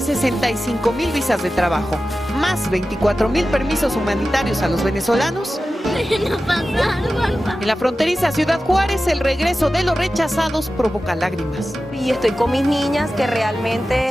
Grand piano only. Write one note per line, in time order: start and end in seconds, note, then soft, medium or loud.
0.00 0.25 A#3 medium
0.00 0.26 A#4 medium
0.00 0.26 C#5 medium
0.31 0.46 G#3 medium
0.31 0.47 G#4 medium
0.31 0.47 G#5 medium
0.50 0.79 G#3 medium
0.50 0.79 G#4 medium
0.50 0.80 G#5 medium
0.86 1.00 C4 medium
0.86 1.00 C5 medium
0.86 1.01 D#5 medium
1.04 1.33 G#3 medium
1.04 1.33 G#4 medium
1.04 1.33 G#5 medium
1.39 1.54 C4 medium
1.39 1.54 C5 medium
1.39 1.54 D#5 medium
1.58 1.72 G#3 medium
1.58 1.72 G#4 medium
1.58 1.72 G#5 medium
1.75 2.04 G#3 medium
1.75 2.05 G#4 medium
1.75 2.05 G#5 medium
2.10 2.40 G#3 medium
2.10 2.40 G#4 medium
2.10 2.40 G#5 medium
2.46 2.75 B3 medium
2.46 2.75 B4 medium
2.46 2.75 C#5 medium
2.83 3.12 B3 medium
2.83 3.12 B4 medium
2.83 3.12 C#5 medium
3.18 3.32 F#3 medium
3.18 3.32 F#4 medium
3.18 3.32 F#5 medium
3.35 3.65 F#3 medium
3.35 3.65 F#4 medium
3.35 3.65 F#5 medium
3.71 3.85 A#3 medium
3.71 3.86 A#4 medium
3.71 3.86 C#5 medium
3.89 4.18 F#3 medium
3.89 4.18 F#4 medium
3.89 4.18 F#5 medium
4.24 4.39 A#3 medium
4.24 4.39 A#4 medium
4.24 4.39 C#5 medium
4.42 4.57 F#3 medium
4.42 4.57 F#4 medium
4.42 4.57 F#5 medium
4.60 4.75 G3 medium
4.60 4.75 G4 medium
4.60 4.75 G5 medium
4.77 4.89 G4 loud
4.77 4.89 A#4 loud
4.77 4.89 C5 medium
5.12 5.24 G4 medium
5.12 5.24 A#4 medium
5.12 5.24 C5 medium
5.85 5.96 D#4 loud
5.85 5.96 F4 medium
5.85 5.96 A4 medium
6.21 6.50 F3 medium
6.21 6.50 F4 medium
6.21 6.50 F5 medium
6.57 6.71 G#3 medium
6.57 6.71 G#4 medium
6.57 6.71 C5 medium
6.74 7.03 F3 medium
6.74 7.03 F4 medium
6.74 7.04 F5 medium
7.10 7.39 G#3 medium
7.10 7.39 G#4 medium
7.10 7.39 C5 medium
7.46 7.75 F#3 medium
7.46 7.75 F#4 medium
7.46 7.75 F#5 medium
7.80 8.10 A#3 medium
7.80 8.10 A#4 medium
7.80 8.10 C#5 medium
8.16 8.31 F#3 medium
8.16 8.31 F#4 medium
8.16 8.31 F#5 medium
8.34 8.49 C4 medium
8.34 8.49 C5 medium
8.34 8.50 D#5 medium
8.53 8.82 C4 medium
8.53 8.82 C5 medium
8.53 8.82 D#5 medium
8.88 9.03 F3 medium
8.88 9.03 F4 medium
8.88 9.03 F5 medium
9.05 9.35 F3 medium
9.05 9.35 F4 medium
9.05 9.35 F5 medium
9.41 9.56 G#3 medium
9.41 9.57 G#4 medium
9.41 9.56 C5 medium
9.59 9.89 F3 medium
9.59 9.89 F4 medium
9.59 9.89 F5 medium
9.95 10.24 G#3 medium
9.95 10.24 G#4 medium
9.95 10.24 C5 medium
10.30 10.60 D#3 medium
10.30 10.60 D#4 medium
10.30 10.60 D#5 medium
10.66 10.96 F#3 medium
10.66 10.96 F#4 medium
10.66 10.96 A#4 medium
11.02 11.17 D#3 medium
11.02 11.17 D#4 medium
11.02 11.18 D#5 medium
11.21 11.35 A3 medium
11.21 11.35 A4 medium
11.21 11.36 C5 medium
11.38 11.67 A3 medium
11.38 11.68 A4 medium
11.38 11.68 C5 medium
11.75 11.89 C#3 medium
11.75 11.89 C#4 medium
11.75 11.89 C#5 medium
11.92 12.21 C#3 medium
11.92 12.21 C#4 medium
11.92 12.22 C#5 medium
12.28 12.43 F3 medium
12.28 12.43 F4 medium
12.28 12.43 G#4 medium
12.46 12.75 C#3 medium
12.46 12.75 C#4 medium
12.46 12.75 C#5 medium
12.81 13.11 F3 medium
12.81 13.11 F4 medium
12.81 13.11 G#4 medium
13.17 13.47 C#3 medium
13.17 13.47 C#4 medium
13.17 13.47 C#5 medium
13.54 13.83 F3 medium
13.54 13.83 F4 medium
13.54 13.83 G4 medium
13.89 14.03 C3 medium
13.89 14.03 C4 medium
13.89 14.03 C5 medium